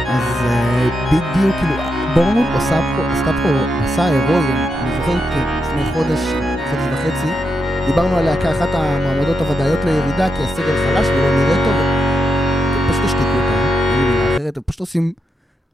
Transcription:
0.05 C2 C3 G#5
0.19 F#4
0.34 D#5
0.48 G#5
0.63 D#5
0.76 D#4 F#4
0.90 D#5
1.05 G#5
1.19 C2 C3 D#5
1.33 F#4
1.48 D#5
1.62 G#5
1.77 D#5
1.91 D#4 F#4
2.05 D#5
2.19 G#5
2.34 C#2 C#3 G#5
2.49 F4
2.64 C#5
2.77 G#5
2.93 C#5
3.08 C#4 F4
3.22 C#5
3.37 G#5
3.52 G#3 C#5
3.66 F4
3.82 C#5
3.96 G#5
4.11 C#5
4.25 C#4 F4
4.40 C#5
4.55 G#5
4.69 D#1 D#2 F#5
4.84 D#4
4.99 D#4 A#4
5.14 F#5
5.29 D#4 A#4
5.45 A#3 D#4
5.60 A#4
5.76 D#4 F#5
5.92 B1 B2 G#5
6.08 D#4
6.24 D#4 B4
6.40 G#5
6.57 C#2 C#3 A#5
6.73 F4
6.90 B4
7.08 A#5
7.26 F#1 F#2 A#5
7.44 F#4
7.62 A#4
7.81 A#5
8.00 A#4
8.19 A#3 F#4
8.38 A#4
8.58 A#5
8.79 C#3 A#4
8.99 F#4
9.21 A#4
9.42 A#5
9.63 A#4
9.85 A#3 F#4
10.09 A#4
10.31 A#5
10.55 F#1 F#2 C#3 A#3 C#4 F#4 A#4

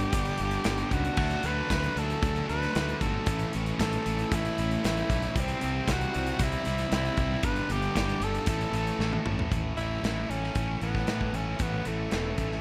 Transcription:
Already playing: G2 D3 G3 B3 D4 G4
0.00 closed hi-hat
0.12 G1 G2 D3 G3 B3 D4 G4, kick, closed hi-hat
0.25 closed hi-hat
0.38 G1 G2 D3 G3 B3 D4 G4, closed hi-hat
0.51 closed hi-hat
0.64 G1 G2 D3 G3 B3 D4 G4, snare, closed hi-hat
0.78 snare, closed hi-hat
0.91 C#2 G2 D3 G3 B3 D4 F#4 G4, kick, closed hi-hat
1.05 closed hi-hat
1.17 D2 D3 F#3 A3 D4 F#4, kick, crash
1.30 closed hi-hat
1.43 D2 D3 A3 D4 F#4 B4, closed hi-hat
1.69 D2 D3 A3 D4 F#4, kick, snare, closed hi-hat
1.83 closed hi-hat
1.96 D2 D3 A3 D4 F#4 A4, closed hi-hat
2.10 closed hi-hat
2.22 D2 D3 F#3 A3 D4 F#4, kick, closed hi-hat
2.36 closed hi-hat
2.48 D2 D3 A3 D4 F#4 B4, closed hi-hat
2.63 snare, closed hi-hat
2.75 D2 D3 A3 D4 F#4, snare, closed hi-hat
2.89 closed hi-hat
3.01 G1 D3 A3 D4 F#4 A4, kick, closed hi-hat
3.26 A1 A2 E3 A3 C#4 E4, kick, closed hi-hat
3.39 closed hi-hat
3.52 A1 A2 E3 A3 C#4 E4, closed hi-hat
3.66 closed hi-hat
3.78 A1 A2 E3 A3 C#4 E4 A4, kick, snare, closed hi-hat
3.93 closed hi-hat
4.04 A1 A2 E3 A3 C#4 E4, closed hi-hat
4.19 closed hi-hat
4.31 A1 A2 E3 A3 C#4 E4, kick, closed hi-hat
4.45 closed hi-hat
4.58 A1 A2 E3 A3 C#4 E4, closed hi-hat
4.71 closed hi-hat
4.83 A1 A2 E3 A3 C#4 E4, snare, closed hi-hat
4.97 snare, closed hi-hat
5.09 B1 A2 E3 A3 C#4 E4, kick, closed hi-hat
5.22 closed hi-hat
5.34 C2 C3 E3 G3 C4 E4, kick, closed hi-hat
5.40 C4
5.48 closed hi-hat
5.60 C2 C3 E3 G3 C4 E4, closed hi-hat
5.87 C2 C3 E3 G3 C4 E4, kick, snare, closed hi-hat
5.92 F#4
6.01 closed hi-hat
6.13 C2 C3 E3 G3 C4 E4, closed hi-hat
6.27 closed hi-hat
6.39 C2 C3 E3 G3 C4 E4, kick, closed hi-hat
6.43 E4
6.52 closed hi-hat
6.65 C2 C3 E3 G3 C4 E4, closed hi-hat
6.78 snare, closed hi-hat
6.90 C2 C3 E3 G3 C4 E4, snare, closed hi-hat
6.95 E4
7.05 closed hi-hat
7.17 C2 C3 E3 G3 C4 E4, kick, closed hi-hat
7.43 G1 G2 D3 G3 B3 D4 G4 B4, kick, closed hi-hat
7.56 closed hi-hat
7.69 G1 G2 D3 G3 B3 D4 G4, closed hi-hat
7.82 closed hi-hat
7.95 G1 G2 D3 G3 B3 D4 G4, kick, snare, closed hi-hat
8.09 closed hi-hat
8.20 G1 G2 D3 G3 B3 D4 G4 A4, closed hi-hat
8.35 closed hi-hat
8.46 A1 A2 E3 A3 C#4 E4 A4, kick, closed hi-hat
8.61 closed hi-hat
8.72 A1 A2 E3 A3 C#4 A4, closed hi-hat
8.87 closed hi-hat
8.99 A1 A2 E3 A3 C#4 A4, snare
9.13 high tom
9.25 A1 A2 E3 A3 C#4 A4, mid tom
9.39 floor tom
9.50 A1 A2 E3 A3 C#4 E4, kick, closed hi-hat
9.76 A1 A2 E3 A3 C#4 E4, closed hi-hat
10.02 A1 A2 E3 A3 C#4 E4, snare, closed hi-hat
10.29 A1 A2 E3 A3 C#4 E4, closed hi-hat
10.44 snare
10.54 A1 A2 E3 A3 C#4 E4, kick, closed hi-hat
10.81 A1 A2 E3 A3 B3 C#4 E4, closed hi-hat
10.95 kick, snare
11.07 A2 E3 A3 C#4 E4, snare, closed hi-hat
11.21 kick
11.32 A1 A2 E3 A3 C#4 E4, closed hi-hat
11.59 A1 A2 E3 A3 B3 C#4 E4, kick, closed hi-hat
11.84 A1 A2 E3 A3 C#4 E4, closed hi-hat
12.11 E1 A2 E3 A3 C#4 E4, snare, closed hi-hat
12.37 A1 A2 E3 A3 C#4 E4, kick, closed hi-hat
12.52 snare

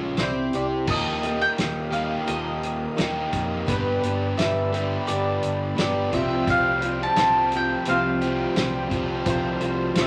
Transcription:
Already playing: A#1 C#3 G#3 C#4 F4 G#4 F5 C#6
0.17 C2 C4 E4 G4 C5 D5 E5 D6, snare, closed hi-hat
0.23 C5
0.53 C2 G4 D5, closed hi-hat
0.87 D#2 D#3 F3 G3 A#3 D#4 G4 D#5 F5 D#6, kick, crash
0.92 G4
1.23 A#3 D#4 G4 D#5, closed hi-hat
1.41 G5
1.56 D#2 A#3 D#4 G4 D#5, snare, closed hi-hat
1.91 D#3 G3 A#3 D#4 G4 F5, closed hi-hat
2.26 D#2 D#3 F3 A#3 D#4 G4 D#5, closed hi-hat
2.63 closed hi-hat
2.96 D#2 D#3 G3 A#3 D#4 G4 D#5, snare, closed hi-hat
3.01 G4
3.33 F2, kick, closed hi-hat
3.66 G1 G2 D3 G3 B3 D4 G4 B4 D5 B5, kick, closed hi-hat
3.70 G4 B4
4.01 G1 D4 G4 B4, closed hi-hat
4.37 G1 B3 D4 G4 B4 E5, snare, closed hi-hat
4.72 G2 D3 G3 B3 D4 G4 B4, closed hi-hat
5.07 G1 G3 B3 D4 G4 B4 D5, closed hi-hat
5.43 G1, closed hi-hat
5.75 G1 G2 D3 G3 B3 D4 G4 B4, snare, closed hi-hat
5.79 G4 D5
6.10 C2 C3 F3 G3 F4 G4 C5, kick, closed hi-hat
6.14 C3 F3 C4 F4 G4 C5 E5 G5
6.47 C2 F4 G4 C5 F5, kick, closed hi-hat
6.82 C4 F4 G4 C5, closed hi-hat
7.03 A5
7.16 C2 C3 F3 G3 C4 F4 G4 C5, snare, closed hi-hat
7.51 C4 F4 G4 C5, closed hi-hat
7.56 G5
7.85 C2 C3 F3 C4 F4 G4 C5 F5, closed hi-hat
8.21 F3 G3 F4 G4, closed hi-hat
8.26 C3
8.55 C2 C4 F4 G4 C5, snare, closed hi-hat
8.89 C2 C3 F3 G3 F4 A5, kick, closed hi-hat
8.93 G4
9.25 C2 C3 F3 C4 F4 G4 C5, kick, closed hi-hat
9.30 C5
9.60 C2 C4 F4 G4 C5, closed hi-hat
9.95 C2 C3 F3 G3 C4 F4 G4 C5, snare, closed hi-hat
9.99 G4 E5

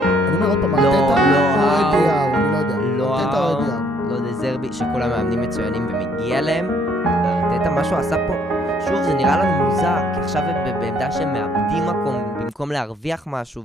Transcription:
0.02 F#2 A#4
0.41 G#3
0.78 C#3 G#4
1.17 C#4 F#4
1.56 G#3
1.93 F#4 G#4
2.34 G#2 A#4
2.77 G#3
3.17 D#3
3.59 A#3
3.98 G#3
4.39 D#4
4.80 D#2 F#5
4.99 A#4
5.17 F#3 F#4
5.37 D#5
5.55 D#4 A#4
5.74 F#4
5.93 D#5
6.12 A#4
6.31 D#4 F#4
6.48 D#5
6.69 A#3 A#4
6.88 F#4
7.04 F2 G#5
7.24 C#5
7.43 G#3 G#4
7.61 D#5
7.77 D#4 C#5
7.97 G#4
8.14 D#5
8.32 C#5
8.50 D#4 G#4
8.69 D#5
8.87 C#4 C#5
9.07 G#4
9.24 F#2 G#5
9.43 C#5
9.59 G#3 G#4
9.78 F#5
9.96 C#5
10.17 G#4
10.36 F#5
10.55 C#5
10.75 G#4
10.96 F#5
11.15 C#4 C#5
11.35 G#4
11.55 G#2 G#5
11.73 A#4
11.93 G#3 G#4
12.14 D#5
12.35 D#4 A#4

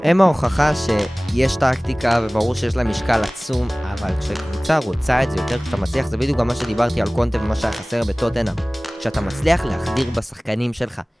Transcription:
0.07 snare
0.26 snare
0.44 F#1, kick, crash
0.61 E4 F#4 A4 C#5
0.72 E1, snare
0.89 E4 F#4 A4 C#5, closed hi-hat
1.00 clap
1.17 F#2, closed hi-hat
1.29 F#2, kick, snare, tambourine
1.45 E4 F#4 A4 C#5, closed hi-hat
1.56 E1
1.73 closed hi-hat
1.85 E4 F#4 A4 C#5, kick
2.01 closed hi-hat
2.12 clap
2.29 closed hi-hat
2.40 F#1, tambourine
2.57 closed hi-hat
2.69 kick
2.85 D2 D4 F#4 A4 C#5
2.97 kick, snare
3.13 D4 F#4 A4 C#5, closed hi-hat
3.25 clap
3.41 closed hi-hat
3.53 D2, kick, tambourine
3.70 D4 F#4 A4 C#5, closed hi-hat
3.97 closed hi-hat
4.09 D2 D4 F#4 A4 C#5, kick, snare
4.25 closed hi-hat
4.37 clap
4.53 closed hi-hat
4.65 tambourine
4.81 closed hi-hat
4.93 E1, kick
5.09 E4 F#4 A4 D5
5.21 D2, snare
5.37 E4 F#4 A4 D5, closed hi-hat
5.49 clap
5.66 E2, closed hi-hat
5.77 E2, kick, snare
5.86 tambourine
5.93 E4 F#4 A4 D5, closed hi-hat
6.05 D2
6.22 closed hi-hat
6.33 E4 F#4 A4 D5, kick
6.50 closed hi-hat
6.61 clap
6.78 closed hi-hat
6.89 E2, tambourine
7.06 closed hi-hat
7.18 kick
7.34 C#2 E4 G#4 B4 C#5
7.46 kick
7.62 E4 G#4 B4 C#5, closed hi-hat
7.74 clap
7.90 closed hi-hat
8.02 kick, tambourine
8.18 E4 G#4 B4 C#5, closed hi-hat
8.30 B1
8.46 G#1, closed hi-hat
8.58 E4 G#4 B4 C#5, kick, snare
8.74 closed hi-hat
8.86 clap
9.02 closed hi-hat
9.14 C#2, tambourine
9.30 closed hi-hat
9.42 F#1, kick
9.59 E4 F#4 A4 C#5
9.70 E1, snare
9.86 E4 F#4 A4 C#5, closed hi-hat
9.98 clap
10.14 F#2, closed hi-hat

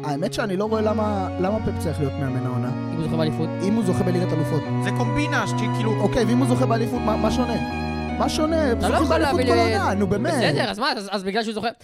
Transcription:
Already playing: C#3 C#4 G#4
0.67 F#2 A#3 A#4 F#5
1.07 C#4 C#5
1.47 F#2 A#3 A#4
1.87 C#4 C#5 F5
2.25 A#2 A#3 F#4 D#5
2.64 C#4 A#4
3.04 A#2 A#3 F#4
3.43 C#4 A#4 C#5
3.81 B2 B3 F#4 D5
4.23 D4 B4
4.64 B2 B3 F#4 B5
5.05 D4 B4
5.43 B2 B3 F4
5.82 C#4 G#4
6.19 B2 B3 F4
6.23 C#6
6.32 B5
6.40 A#5
6.48 B5
6.56 C#4 G#4
6.93 D#2 D#4 F#4 G#5
7.31 B3 D#4
7.69 D#2 D#4 F#4
8.09 B3 D#4 F#5
8.47 E2 G#3 C#4 E5
8.88 B3 E4
9.28 F#2 F#3 C#4
9.70 A#3 F#4 C#5
10.12 B2 F#3 D#4 B4
10.58 B3 F#4

